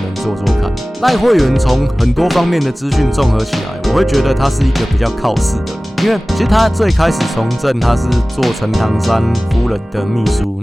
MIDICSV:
0, 0, Header, 1, 5, 480
1, 0, Start_track
1, 0, Tempo, 612245
1, 368, Time_signature, 4, 2, 24, 8
1, 8186, End_track
2, 0, Start_track
2, 0, Title_t, "Vibraphone"
2, 0, Program_c, 0, 11
2, 362, Note_on_c, 0, 68, 96
2, 581, Note_off_c, 0, 68, 0
2, 614, Note_on_c, 0, 75, 76
2, 1062, Note_off_c, 0, 75, 0
2, 1081, Note_on_c, 0, 72, 82
2, 1433, Note_off_c, 0, 72, 0
2, 2287, Note_on_c, 0, 68, 95
2, 2503, Note_off_c, 0, 68, 0
2, 2531, Note_on_c, 0, 75, 75
2, 2981, Note_off_c, 0, 75, 0
2, 3014, Note_on_c, 0, 72, 90
2, 3360, Note_off_c, 0, 72, 0
2, 8043, Note_on_c, 0, 68, 100
2, 8186, Note_off_c, 0, 68, 0
2, 8186, End_track
3, 0, Start_track
3, 0, Title_t, "Grand piano"
3, 0, Program_c, 1, 0
3, 0, Note_on_c, 1, 67, 108
3, 79, Note_off_c, 1, 67, 0
3, 125, Note_on_c, 1, 51, 73
3, 127, Note_on_c, 1, 55, 66
3, 130, Note_on_c, 1, 58, 66
3, 132, Note_on_c, 1, 60, 67
3, 135, Note_on_c, 1, 67, 87
3, 349, Note_off_c, 1, 51, 0
3, 350, Note_off_c, 1, 55, 0
3, 351, Note_off_c, 1, 58, 0
3, 352, Note_off_c, 1, 60, 0
3, 354, Note_off_c, 1, 67, 0
3, 366, Note_on_c, 1, 53, 95
3, 369, Note_on_c, 1, 56, 81
3, 371, Note_on_c, 1, 58, 84
3, 374, Note_on_c, 1, 63, 84
3, 376, Note_on_c, 1, 79, 90
3, 1034, Note_off_c, 1, 53, 0
3, 1036, Note_off_c, 1, 56, 0
3, 1037, Note_off_c, 1, 58, 0
3, 1038, Note_off_c, 1, 63, 0
3, 1040, Note_off_c, 1, 79, 0
3, 1085, Note_on_c, 1, 53, 94
3, 1086, Note_on_c, 1, 56, 89
3, 1089, Note_on_c, 1, 58, 95
3, 1090, Note_on_c, 1, 63, 80
3, 1093, Note_on_c, 1, 67, 94
3, 1531, Note_off_c, 1, 53, 0
3, 1532, Note_off_c, 1, 56, 0
3, 1534, Note_off_c, 1, 58, 0
3, 1534, Note_off_c, 1, 63, 0
3, 1536, Note_off_c, 1, 67, 0
3, 1696, Note_on_c, 1, 53, 92
3, 1698, Note_on_c, 1, 56, 87
3, 1700, Note_on_c, 1, 58, 79
3, 1703, Note_on_c, 1, 63, 74
3, 1705, Note_on_c, 1, 67, 102
3, 2135, Note_off_c, 1, 53, 0
3, 2136, Note_off_c, 1, 56, 0
3, 2137, Note_off_c, 1, 58, 0
3, 2139, Note_off_c, 1, 63, 0
3, 2140, Note_off_c, 1, 67, 0
3, 2283, Note_on_c, 1, 53, 90
3, 2285, Note_on_c, 1, 56, 87
3, 2289, Note_on_c, 1, 58, 85
3, 2290, Note_on_c, 1, 63, 84
3, 2293, Note_on_c, 1, 79, 104
3, 2953, Note_off_c, 1, 53, 0
3, 2954, Note_off_c, 1, 56, 0
3, 2956, Note_off_c, 1, 58, 0
3, 2957, Note_off_c, 1, 63, 0
3, 2958, Note_off_c, 1, 79, 0
3, 3001, Note_on_c, 1, 53, 98
3, 3004, Note_on_c, 1, 56, 85
3, 3006, Note_on_c, 1, 58, 82
3, 3009, Note_on_c, 1, 63, 88
3, 3011, Note_on_c, 1, 67, 108
3, 3227, Note_off_c, 1, 53, 0
3, 3228, Note_off_c, 1, 56, 0
3, 3230, Note_off_c, 1, 58, 0
3, 3231, Note_off_c, 1, 63, 0
3, 3232, Note_off_c, 1, 67, 0
3, 3246, Note_on_c, 1, 53, 95
3, 3249, Note_on_c, 1, 56, 88
3, 3252, Note_on_c, 1, 58, 83
3, 3254, Note_on_c, 1, 63, 89
3, 3256, Note_on_c, 1, 67, 106
3, 3915, Note_off_c, 1, 53, 0
3, 3916, Note_off_c, 1, 56, 0
3, 3917, Note_off_c, 1, 58, 0
3, 3919, Note_off_c, 1, 63, 0
3, 3920, Note_off_c, 1, 67, 0
3, 3965, Note_on_c, 1, 53, 74
3, 3967, Note_on_c, 1, 56, 69
3, 3970, Note_on_c, 1, 58, 65
3, 3972, Note_on_c, 1, 63, 66
3, 3974, Note_on_c, 1, 67, 85
3, 4189, Note_off_c, 1, 53, 0
3, 4190, Note_off_c, 1, 56, 0
3, 4191, Note_off_c, 1, 58, 0
3, 4193, Note_off_c, 1, 63, 0
3, 4194, Note_off_c, 1, 67, 0
3, 4205, Note_on_c, 1, 51, 83
3, 4209, Note_on_c, 1, 55, 91
3, 4211, Note_on_c, 1, 58, 79
3, 4213, Note_on_c, 1, 60, 79
3, 4216, Note_on_c, 1, 67, 100
3, 4874, Note_off_c, 1, 51, 0
3, 4876, Note_off_c, 1, 55, 0
3, 4877, Note_off_c, 1, 58, 0
3, 4878, Note_off_c, 1, 60, 0
3, 4879, Note_off_c, 1, 67, 0
3, 4926, Note_on_c, 1, 51, 94
3, 4929, Note_on_c, 1, 55, 89
3, 4931, Note_on_c, 1, 58, 88
3, 4933, Note_on_c, 1, 60, 88
3, 4936, Note_on_c, 1, 67, 102
3, 5372, Note_off_c, 1, 51, 0
3, 5373, Note_off_c, 1, 55, 0
3, 5374, Note_off_c, 1, 58, 0
3, 5375, Note_off_c, 1, 60, 0
3, 5377, Note_off_c, 1, 67, 0
3, 5534, Note_on_c, 1, 51, 102
3, 5537, Note_on_c, 1, 55, 85
3, 5539, Note_on_c, 1, 58, 83
3, 5541, Note_on_c, 1, 60, 86
3, 5543, Note_on_c, 1, 67, 102
3, 5974, Note_off_c, 1, 51, 0
3, 5976, Note_off_c, 1, 55, 0
3, 5977, Note_off_c, 1, 58, 0
3, 5978, Note_off_c, 1, 60, 0
3, 5979, Note_off_c, 1, 67, 0
3, 6125, Note_on_c, 1, 51, 96
3, 6127, Note_on_c, 1, 55, 82
3, 6129, Note_on_c, 1, 58, 89
3, 6131, Note_on_c, 1, 60, 88
3, 6134, Note_on_c, 1, 67, 101
3, 6794, Note_off_c, 1, 51, 0
3, 6795, Note_off_c, 1, 55, 0
3, 6796, Note_off_c, 1, 58, 0
3, 6797, Note_off_c, 1, 60, 0
3, 6799, Note_off_c, 1, 67, 0
3, 6845, Note_on_c, 1, 51, 101
3, 6846, Note_on_c, 1, 55, 90
3, 6849, Note_on_c, 1, 58, 87
3, 6851, Note_on_c, 1, 60, 81
3, 6853, Note_on_c, 1, 67, 110
3, 7069, Note_off_c, 1, 51, 0
3, 7070, Note_off_c, 1, 55, 0
3, 7071, Note_off_c, 1, 58, 0
3, 7072, Note_off_c, 1, 60, 0
3, 7073, Note_off_c, 1, 67, 0
3, 7088, Note_on_c, 1, 51, 89
3, 7091, Note_on_c, 1, 55, 88
3, 7093, Note_on_c, 1, 58, 83
3, 7095, Note_on_c, 1, 60, 83
3, 7097, Note_on_c, 1, 67, 113
3, 7756, Note_off_c, 1, 51, 0
3, 7757, Note_off_c, 1, 55, 0
3, 7758, Note_off_c, 1, 58, 0
3, 7759, Note_off_c, 1, 60, 0
3, 7760, Note_off_c, 1, 67, 0
3, 7807, Note_on_c, 1, 51, 72
3, 7811, Note_on_c, 1, 55, 66
3, 7812, Note_on_c, 1, 58, 63
3, 7816, Note_on_c, 1, 60, 67
3, 7818, Note_on_c, 1, 67, 87
3, 8030, Note_off_c, 1, 51, 0
3, 8032, Note_off_c, 1, 55, 0
3, 8032, Note_off_c, 1, 58, 0
3, 8034, Note_off_c, 1, 60, 0
3, 8035, Note_off_c, 1, 67, 0
3, 8048, Note_on_c, 1, 53, 99
3, 8050, Note_on_c, 1, 56, 86
3, 8053, Note_on_c, 1, 58, 89
3, 8055, Note_on_c, 1, 63, 87
3, 8057, Note_on_c, 1, 79, 92
3, 8186, Note_off_c, 1, 53, 0
3, 8186, Note_off_c, 1, 56, 0
3, 8186, Note_off_c, 1, 58, 0
3, 8186, Note_off_c, 1, 63, 0
3, 8186, Note_off_c, 1, 79, 0
3, 8186, End_track
4, 0, Start_track
4, 0, Title_t, "Fingered electric bass"
4, 0, Program_c, 2, 33
4, 369, Note_on_c, 2, 29, 105
4, 571, Note_off_c, 2, 29, 0
4, 1092, Note_on_c, 2, 32, 97
4, 1670, Note_off_c, 2, 32, 0
4, 2289, Note_on_c, 2, 29, 99
4, 2491, Note_off_c, 2, 29, 0
4, 3014, Note_on_c, 2, 32, 87
4, 3591, Note_off_c, 2, 32, 0
4, 4209, Note_on_c, 2, 39, 109
4, 4411, Note_off_c, 2, 39, 0
4, 4934, Note_on_c, 2, 41, 89
4, 5511, Note_off_c, 2, 41, 0
4, 6129, Note_on_c, 2, 39, 105
4, 6330, Note_off_c, 2, 39, 0
4, 6855, Note_on_c, 2, 41, 92
4, 7432, Note_off_c, 2, 41, 0
4, 8049, Note_on_c, 2, 41, 105
4, 8186, Note_off_c, 2, 41, 0
4, 8186, End_track
5, 0, Start_track
5, 0, Title_t, "Drums"
5, 126, Note_on_c, 9, 42, 75
5, 204, Note_off_c, 9, 42, 0
5, 366, Note_on_c, 9, 36, 115
5, 368, Note_on_c, 9, 42, 84
5, 444, Note_off_c, 9, 36, 0
5, 446, Note_off_c, 9, 42, 0
5, 606, Note_on_c, 9, 42, 73
5, 684, Note_off_c, 9, 42, 0
5, 742, Note_on_c, 9, 42, 54
5, 820, Note_off_c, 9, 42, 0
5, 846, Note_on_c, 9, 42, 90
5, 848, Note_on_c, 9, 38, 121
5, 856, Note_on_c, 9, 39, 99
5, 925, Note_off_c, 9, 42, 0
5, 926, Note_off_c, 9, 38, 0
5, 934, Note_off_c, 9, 39, 0
5, 1090, Note_on_c, 9, 42, 73
5, 1168, Note_off_c, 9, 42, 0
5, 1224, Note_on_c, 9, 36, 96
5, 1303, Note_off_c, 9, 36, 0
5, 1326, Note_on_c, 9, 42, 101
5, 1404, Note_off_c, 9, 42, 0
5, 1559, Note_on_c, 9, 36, 89
5, 1571, Note_on_c, 9, 42, 76
5, 1638, Note_off_c, 9, 36, 0
5, 1649, Note_off_c, 9, 42, 0
5, 1808, Note_on_c, 9, 38, 113
5, 1809, Note_on_c, 9, 42, 90
5, 1816, Note_on_c, 9, 39, 91
5, 1886, Note_off_c, 9, 38, 0
5, 1887, Note_off_c, 9, 42, 0
5, 1895, Note_off_c, 9, 39, 0
5, 2047, Note_on_c, 9, 42, 72
5, 2125, Note_off_c, 9, 42, 0
5, 2287, Note_on_c, 9, 36, 118
5, 2289, Note_on_c, 9, 42, 84
5, 2365, Note_off_c, 9, 36, 0
5, 2367, Note_off_c, 9, 42, 0
5, 2526, Note_on_c, 9, 42, 69
5, 2527, Note_on_c, 9, 36, 104
5, 2605, Note_off_c, 9, 42, 0
5, 2606, Note_off_c, 9, 36, 0
5, 2662, Note_on_c, 9, 42, 55
5, 2741, Note_off_c, 9, 42, 0
5, 2766, Note_on_c, 9, 42, 93
5, 2768, Note_on_c, 9, 38, 116
5, 2776, Note_on_c, 9, 39, 97
5, 2845, Note_off_c, 9, 42, 0
5, 2846, Note_off_c, 9, 38, 0
5, 2854, Note_off_c, 9, 39, 0
5, 3011, Note_on_c, 9, 42, 74
5, 3090, Note_off_c, 9, 42, 0
5, 3245, Note_on_c, 9, 42, 104
5, 3323, Note_off_c, 9, 42, 0
5, 3490, Note_on_c, 9, 42, 77
5, 3569, Note_off_c, 9, 42, 0
5, 3616, Note_on_c, 9, 36, 100
5, 3619, Note_on_c, 9, 38, 38
5, 3694, Note_off_c, 9, 36, 0
5, 3698, Note_off_c, 9, 38, 0
5, 3728, Note_on_c, 9, 38, 109
5, 3729, Note_on_c, 9, 42, 93
5, 3736, Note_on_c, 9, 39, 91
5, 3806, Note_off_c, 9, 38, 0
5, 3807, Note_off_c, 9, 42, 0
5, 3814, Note_off_c, 9, 39, 0
5, 3848, Note_on_c, 9, 36, 91
5, 3927, Note_off_c, 9, 36, 0
5, 3966, Note_on_c, 9, 42, 71
5, 4044, Note_off_c, 9, 42, 0
5, 4206, Note_on_c, 9, 36, 115
5, 4208, Note_on_c, 9, 42, 84
5, 4285, Note_off_c, 9, 36, 0
5, 4286, Note_off_c, 9, 42, 0
5, 4446, Note_on_c, 9, 42, 69
5, 4524, Note_off_c, 9, 42, 0
5, 4581, Note_on_c, 9, 42, 56
5, 4659, Note_off_c, 9, 42, 0
5, 4687, Note_on_c, 9, 42, 89
5, 4688, Note_on_c, 9, 38, 123
5, 4697, Note_on_c, 9, 39, 100
5, 4766, Note_off_c, 9, 42, 0
5, 4767, Note_off_c, 9, 38, 0
5, 4775, Note_off_c, 9, 39, 0
5, 4930, Note_on_c, 9, 42, 75
5, 5009, Note_off_c, 9, 42, 0
5, 5065, Note_on_c, 9, 36, 94
5, 5143, Note_off_c, 9, 36, 0
5, 5166, Note_on_c, 9, 42, 106
5, 5244, Note_off_c, 9, 42, 0
5, 5399, Note_on_c, 9, 36, 92
5, 5411, Note_on_c, 9, 42, 74
5, 5478, Note_off_c, 9, 36, 0
5, 5490, Note_off_c, 9, 42, 0
5, 5649, Note_on_c, 9, 38, 109
5, 5650, Note_on_c, 9, 42, 90
5, 5657, Note_on_c, 9, 39, 92
5, 5727, Note_off_c, 9, 38, 0
5, 5728, Note_off_c, 9, 42, 0
5, 5736, Note_off_c, 9, 39, 0
5, 5886, Note_on_c, 9, 42, 72
5, 5964, Note_off_c, 9, 42, 0
5, 6127, Note_on_c, 9, 36, 116
5, 6129, Note_on_c, 9, 42, 86
5, 6205, Note_off_c, 9, 36, 0
5, 6207, Note_off_c, 9, 42, 0
5, 6367, Note_on_c, 9, 36, 104
5, 6367, Note_on_c, 9, 42, 70
5, 6445, Note_off_c, 9, 42, 0
5, 6446, Note_off_c, 9, 36, 0
5, 6503, Note_on_c, 9, 42, 53
5, 6582, Note_off_c, 9, 42, 0
5, 6607, Note_on_c, 9, 42, 92
5, 6609, Note_on_c, 9, 38, 117
5, 6617, Note_on_c, 9, 39, 98
5, 6686, Note_off_c, 9, 42, 0
5, 6687, Note_off_c, 9, 38, 0
5, 6695, Note_off_c, 9, 39, 0
5, 6851, Note_on_c, 9, 42, 74
5, 6929, Note_off_c, 9, 42, 0
5, 7085, Note_on_c, 9, 42, 106
5, 7164, Note_off_c, 9, 42, 0
5, 7330, Note_on_c, 9, 42, 76
5, 7409, Note_off_c, 9, 42, 0
5, 7456, Note_on_c, 9, 36, 99
5, 7460, Note_on_c, 9, 38, 38
5, 7535, Note_off_c, 9, 36, 0
5, 7538, Note_off_c, 9, 38, 0
5, 8047, Note_on_c, 9, 36, 114
5, 8048, Note_on_c, 9, 42, 84
5, 8125, Note_off_c, 9, 36, 0
5, 8127, Note_off_c, 9, 42, 0
5, 8186, End_track
0, 0, End_of_file